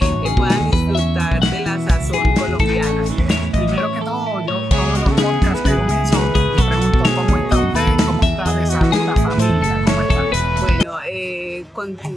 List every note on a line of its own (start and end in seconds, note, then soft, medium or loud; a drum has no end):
0.00 0.12 D#2 medium
0.00 0.69 F#2 medium
0.00 0.68 F#3 medium
0.00 0.71 A3 medium
0.00 0.69 D#4 medium
0.00 0.25 C#5 medium
0.00 kick medium
0.00 closed hi-hat medium
0.12 0.33 A1 medium
0.25 0.48 C#3 medium
0.25 0.72 G#4 medium
0.25 closed hi-hat medium
0.37 0.57 B2 medium
0.37 kick medium
0.48 0.72 D#3 medium
0.48 snare loud
0.48 closed hi-hat medium
0.60 0.70 D#2 medium
0.72 2.13 E2 medium
0.72 1.24 E2 medium
0.72 0.96 B4 medium
0.72 kick medium
0.72 closed hi-hat medium
0.95 2.86 C#4 medium
0.95 1.41 E5 medium
0.95 closed hi-hat medium
1.20 3.08 E3 medium
1.20 closed hi-hat medium
1.32 1.52 B1 medium
1.32 kick medium
1.42 1.92 E4 medium
1.42 1.67 F#5 medium
1.42 snare medium
1.42 closed hi-hat medium
1.66 2.60 B2 medium
1.66 1.86 E3 medium
1.66 2.13 E5 medium
1.66 closed hi-hat soft
1.89 2.00 B1 medium
1.89 3.32 E4 medium
1.89 kick medium
1.89 closed hi-hat medium
2.00 2.11 C#2 medium
2.13 2.38 F#2 medium
2.13 2.60 G#4 medium
2.13 closed hi-hat medium
2.25 2.35 B1 medium
2.25 kick medium
2.36 2.61 G#2 medium
2.36 snare loud
2.36 closed hi-hat medium
2.48 2.58 E2 medium
2.59 3.11 A1 medium
2.59 4.46 A2 medium
2.59 3.07 A4 medium
2.59 kick medium
2.59 closed hi-hat medium
2.82 closed hi-hat medium
2.87 4.46 C#4 medium
3.06 closed hi-hat medium
3.10 3.55 E3 medium
3.18 3.49 E2 medium
3.18 kick medium
3.29 3.78 E4 medium
3.29 3.53 C#5 medium
3.29 snare loud
3.29 closed hi-hat medium
3.53 3.74 A1 medium
3.53 4.46 E3 medium
3.53 3.77 D#5 medium
3.53 kick medium
3.53 closed hi-hat medium
3.67 snare soft
3.78 4.25 E4 soft
3.78 4.01 C#5 medium
4.01 4.45 A4 medium
4.01 4.48 A4 medium
4.26 4.46 E4 soft
4.48 4.69 A2 medium
4.48 4.71 C#5 medium
4.71 5.02 C#2 medium
4.71 4.95 C#3 medium
4.71 4.94 E3 medium
4.71 5.19 B3 medium
4.71 5.43 E4 medium
4.71 4.98 G#4 medium
4.71 5.18 C#5 medium
4.71 kick medium
4.71 crash medium
4.95 6.59 E3 medium
4.95 5.13 F#4 medium
4.95 closed hi-hat medium
5.06 5.37 C#3 medium
5.06 kick medium
5.06 snare soft
5.11 5.22 A4 medium
5.17 6.57 B3 medium
5.17 5.65 G#4 medium
5.17 5.56 G#4 loud
5.17 snare loud
5.17 closed hi-hat medium
5.42 5.52 F#2 medium
5.42 5.65 E4 medium
5.42 kick medium
5.42 snare soft
5.42 closed hi-hat medium
5.54 5.65 B4 medium
5.54 snare soft
5.65 5.75 C#3 medium
5.65 5.89 E4 medium
5.65 6.18 G#4 medium
5.65 5.88 B4 medium
5.65 kick medium
5.65 closed hi-hat medium
5.76 5.87 G#1 medium
5.88 6.29 C#2 medium
5.88 6.57 E4 medium
5.88 6.34 G#4 medium
5.88 closed hi-hat medium
6.10 6.34 D#3 medium
6.10 snare loud
6.10 closed hi-hat medium
6.17 6.63 B4 medium
6.35 6.46 C#2 medium
6.35 6.56 C#3 medium
6.35 6.58 G#4 medium
6.35 kick medium
6.35 closed hi-hat medium
6.56 6.89 B1 loud
6.56 8.21 B2 medium
6.56 8.19 F#4 medium
6.56 7.04 A4 medium
6.56 kick loud
6.56 closed hi-hat medium
6.62 7.09 A4 loud
6.71 snare soft
6.81 8.19 F#3 medium
6.81 closed hi-hat medium
6.94 7.24 B2 medium
6.94 kick medium
7.05 7.98 A3 medium
7.05 7.53 G#4 medium
7.05 7.51 C#5 medium
7.05 snare loud
7.05 closed hi-hat medium
7.17 snare soft
7.28 7.39 D#2 medium
7.28 7.51 D#4 medium
7.28 kick medium
7.28 closed hi-hat medium
7.51 7.62 B2 medium
7.51 7.75 D#4 medium
7.51 7.78 F#4 medium
7.51 7.75 D#5 medium
7.51 kick medium
7.51 closed hi-hat medium
7.63 7.73 F#2 medium
7.74 8.15 D#2 medium
7.74 8.20 D#4 medium
7.74 8.23 A4 medium
7.74 8.22 B4 medium
7.74 closed hi-hat medium
7.87 kick medium
7.99 8.22 A3 medium
7.99 snare loud
7.99 closed hi-hat medium
8.22 8.33 E2 medium
8.22 9.16 E2 medium
8.22 9.14 G#4 medium
8.22 8.45 E5 medium
8.22 kick loud
8.22 closed hi-hat medium
8.45 8.76 E2 loud
8.45 9.39 E3 medium
8.45 8.71 G#4 medium
8.45 8.92 D#5 medium
8.45 closed hi-hat medium
8.69 9.15 B3 medium
8.69 8.95 F#4 medium
8.69 closed hi-hat medium
8.81 9.11 E3 medium
8.81 kick medium
8.81 snare soft
8.92 9.14 D#4 medium
8.92 9.39 G#4 medium
8.92 9.29 G#4 medium
8.92 snare loud
8.92 closed hi-hat medium
9.16 9.26 A1 medium
9.16 10.07 A2 medium
9.16 9.86 E4 medium
9.16 kick medium
9.16 closed hi-hat medium
9.27 9.39 B4 medium
9.27 snare soft
9.38 9.49 A2 medium
9.38 10.31 E3 medium
9.38 9.83 A4 medium
9.38 9.63 C5 medium
9.38 closed hi-hat medium
9.49 9.60 E2 medium
9.62 10.03 F#1 medium
9.62 10.09 A3 medium
9.62 10.09 A4 medium
9.62 closed hi-hat medium
9.87 10.78 E4 medium
9.87 10.35 C#5 medium
9.87 snare loud
9.87 closed hi-hat medium
10.09 10.20 E1 loud
10.09 10.83 E2 medium
10.09 10.83 G#4 medium
10.09 10.32 A4 medium
10.09 kick loud
10.09 closed hi-hat medium
10.32 10.63 E1 medium
10.32 10.83 E3 medium
10.32 10.79 B4 medium
10.32 10.83 B4 loud
10.32 closed hi-hat medium
10.56 10.68 A3 medium
10.56 closed hi-hat medium
10.68 10.83 F1 medium
10.68 10.83 B3 soft
10.68 kick medium
10.79 10.83 D#4 medium